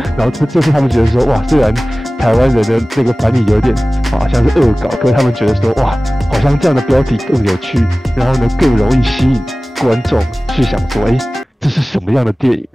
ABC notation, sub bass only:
X:1
M:4/4
L:1/8
Q:"Swing 16ths" 1/4=105
K:Fdor
V:1 name="Sub bass" clef=bass
E,,, z2 E,, E,,,3 z | A,,, z2 A,, A,,,3 C,, | G,,, z2 G,, G,,,3 z | F,,, z2 F,, F,,,3 A,,, |
E,,, z2 E,, E,,,3 z |]